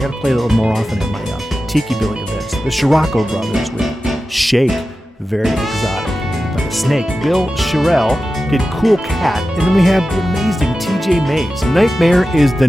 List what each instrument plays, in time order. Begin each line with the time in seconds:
Already playing: nylon-string guitar D3, clean electric guitar C#5
0.00 nylon-string guitar D5
0.12 clean electric guitar B4
0.24 fingered electric bass D2, nylon-string guitar D4, clean electric guitar C#5, closed hi-hat, maracas
0.38 closed hi-hat
0.49 fingered electric bass E2, nylon-string guitar E2 B3 E4 G#4 B4, clean electric guitar B4, kick, cross-stick, closed hi-hat, maracas
0.64 clean electric guitar G#4
0.75 nylon-string guitar G#4, cross-stick, closed hi-hat, maracas
0.89 fingered electric bass E2, clean electric guitar G#4, closed hi-hat, maracas
1.00 clean electric guitar B4, nylon-string guitar B4, kick, closed hi-hat, maracas
1.14 cross-stick
1.26 fingered electric bass B1, nylon-string guitar B3, clean electric guitar B4, closed hi-hat, maracas
1.39 clean electric guitar B4, closed hi-hat
1.51 fingered electric bass A1, nylon-string guitar A2 C#5, clean electric guitar B4, kick, cross-stick, closed hi-hat, maracas
1.76 clean electric guitar A4, nylon-string guitar A4, closed hi-hat, maracas
1.90 fingered electric bass A2, clean electric guitar C#5, closed hi-hat
2.01 kick, cross-stick, closed hi-hat, maracas
2.16 clean electric guitar B4
2.27 fingered electric bass A1, nylon-string guitar A3, clean electric guitar C#5, closed hi-hat, maracas
2.40 closed hi-hat
2.52 fingered electric bass A1, clean electric guitar B4, kick, cross-stick, closed hi-hat, maracas
2.66 clean electric guitar A4
2.77 nylon-string guitar A4, cross-stick, closed hi-hat, maracas
2.90 fingered electric bass C#2, clean electric guitar A4, closed hi-hat, maracas
3.03 nylon-string guitar E2, clean electric guitar C#5, kick, closed hi-hat, maracas
3.17 cross-stick
3.28 fingered electric bass A2, nylon-string guitar E4, clean electric guitar C#5, closed hi-hat, maracas
3.42 clean electric guitar B4, closed hi-hat
3.53 fingered electric bass D2, nylon-string guitar E4 F#4 A4, clean electric guitar F#4 A4 D5, kick, snare, maracas
3.78 fingered electric bass D2, nylon-string guitar E4 F#4 A4, clean electric guitar F#4 A4 D5, kick, snare, maracas
4.04 fingered electric bass D2, nylon-string guitar E4 F#4 A4, clean electric guitar F#4 A4 D5, kick, snare, maracas
4.67 fingered electric bass E2, nylon-string guitar F#4 G#4 B4, clean electric guitar G#4 B4 E5, kick, snare, maracas
5.44 fingered electric bass E2, nylon-string guitar F#4 G#4 B4, clean electric guitar G#4 B4 E5, kick, snare, maracas
5.56 fingered electric bass A1, nylon-string guitar A2 E4, alto saxophone E4, trumpet A4, clean electric guitar C#5, kick, cross-stick, low conga, maracas
5.71 fingered electric bass A1
5.81 clean electric guitar A4, closed hi-hat, low conga, maracas
5.96 clean electric guitar B4
6.06 fingered electric bass F#1, nylon-string guitar A3, alto saxophone C#4, trumpet F#4, kick, cross-stick, maracas
6.20 clean electric guitar A4, high conga
6.32 fingered electric bass E2, nylon-string guitar E4, clean electric guitar G#4, closed hi-hat, low conga, maracas
6.45 high conga
6.57 nylon-string guitar E2, alto saxophone C#4, trumpet E4, clean electric guitar A4, kick, cross-stick, maracas
6.72 fingered electric bass A2, clean electric guitar B4
6.82 nylon-string guitar A3, alto saxophone C#4, trumpet E4, cross-stick, closed hi-hat, maracas
6.98 clean electric guitar E4
7.08 fingered electric bass A1, nylon-string guitar A3, clean electric guitar A4, kick, maracas
7.21 cross-stick
7.33 fingered electric bass C#2, nylon-string guitar E4, clean electric guitar B4, closed hi-hat, low conga, maracas
7.48 clean electric guitar C#5
7.58 fingered electric bass D2, nylon-string guitar D3 F#4, alto saxophone F#4, trumpet A4, clean electric guitar D5, kick, cross-stick, low conga, maracas
7.73 fingered electric bass D2
7.84 clean electric guitar A4, closed hi-hat, low conga, maracas
7.98 alto saxophone D4, trumpet F#4, clean electric guitar B4
8.09 fingered electric bass C#2, nylon-string guitar D4, kick, cross-stick, maracas
8.22 clean electric guitar A4, high conga
8.34 fingered electric bass D2, nylon-string guitar D4, clean electric guitar F#4, closed hi-hat, maracas
8.46 alto saxophone B3, trumpet F#4, high conga
8.59 nylon-string guitar E2 E4, fingered electric bass E2, clean electric guitar G#4, kick, cross-stick, maracas
8.73 fingered electric bass E3, muted clean electric guitar stroke
8.85 cross-stick, closed hi-hat
8.97 alto saxophone C#4, trumpet E4, clean electric guitar A4
9.08 fingered electric bass E2, nylon-string guitar F#2, alto saxophone B3, trumpet F#4, clean electric guitar A4, kick, maracas
9.23 cross-stick
9.35 fingered electric bass E2, nylon-string guitar G#2, clean electric guitar B4, closed hi-hat, low conga, maracas
9.49 clean electric guitar C#5
9.58 fingered electric bass A1, nylon-string guitar A2 A3 E4, alto saxophone E4, trumpet A4, clean electric guitar C#5, kick, cross-stick, low conga, maracas
9.73 fingered electric bass A1
9.85 clean electric guitar A4, closed hi-hat, low conga, maracas
9.99 clean electric guitar B4
10.09 fingered electric bass F#1, nylon-string guitar A3, alto saxophone C#4, trumpet F#4, kick, cross-stick, maracas
10.24 muted clean electric guitar stroke, high conga
10.35 fingered electric bass E2, nylon-string guitar E4, clean electric guitar G#4, closed hi-hat, low conga, maracas
10.50 high conga
10.59 nylon-string guitar E2, alto saxophone C#4, trumpet E4, clean electric guitar A4, kick, cross-stick, maracas
10.74 fingered electric bass A2, clean electric guitar B4
10.85 nylon-string guitar A3, alto saxophone C#4, trumpet E4, cross-stick, closed hi-hat, maracas
11.00 clean electric guitar A4
11.11 fingered electric bass A1, nylon-string guitar A3, clean electric guitar A4, kick, maracas
11.25 cross-stick
11.36 fingered electric bass C#2, nylon-string guitar E4, clean electric guitar B4, closed hi-hat, low conga, maracas
11.50 clean electric guitar C#5
11.61 fingered electric bass D2, nylon-string guitar D4 F#4, alto saxophone F#4, trumpet A4, muted nylon-string guitar stroke, muted clean electric guitar stroke, kick, cross-stick, low conga, maracas
11.75 fingered electric bass D2, high conga
11.87 clean electric guitar A4, closed hi-hat, low conga, maracas
12.00 clean electric guitar B4, high conga
12.11 fingered electric bass C#2, nylon-string guitar D4, alto saxophone D4, trumpet F#4, kick, cross-stick, maracas
12.26 clean electric guitar A4, high conga
12.37 fingered electric bass A1, alto saxophone E4, clean electric guitar F#4, trumpet G#4, closed hi-hat, low conga, maracas
12.51 high conga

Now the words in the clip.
got to play that a little more often at my uh, Tiki Billy events. The Scirocco brothers with Shake. Very exotic, man. Like a snake. Bill Shirell did Cool Cat. And then we have the amazing TJ Mays. Nightmare is the